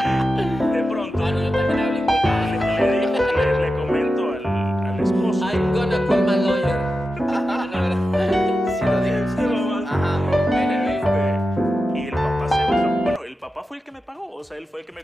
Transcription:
X:1
M:4/4
L:1/8
Q:"Swing" 1/4=109
K:G
V:1 name="Grand piano"
g2 z3 c e g | f e d B c z3 | z4 z B d c | B z4 d f e |
d z4 [^cd] f e | d z3 a g =f d |]
V:2 name="Grand piano"
C,,2 [A,CDE] z G,,,2 [A,CDE] z | [A,,,A,,]2 [A,CG] z D,,2 [^A,CDF] z | G,,2 [F,G,A,B,] z [D,,F,]2 [F,G,A,B,] z | ^C,,2 [B,^CE] z F,,2 [G,^A,EF] z |
B,,,2 [A,B,D] z [F,,,F,,]2 [A,B,D] z | G,,2 [=F,G,A,B,E] z D,,2 [F,G,A,B,E] z |]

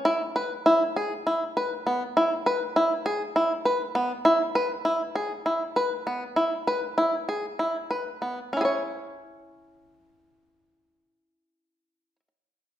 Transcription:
X:1
M:7/8
L:1/8
Q:1/4=99
K:E
V:1 name="Five-string banjo"
E B E G E B B, | E B E G E B B, | E B E G E B B, | E B E G E B B, |
[CEGc]6- [CEGc]- | [CEGc]6- [CEGc] |]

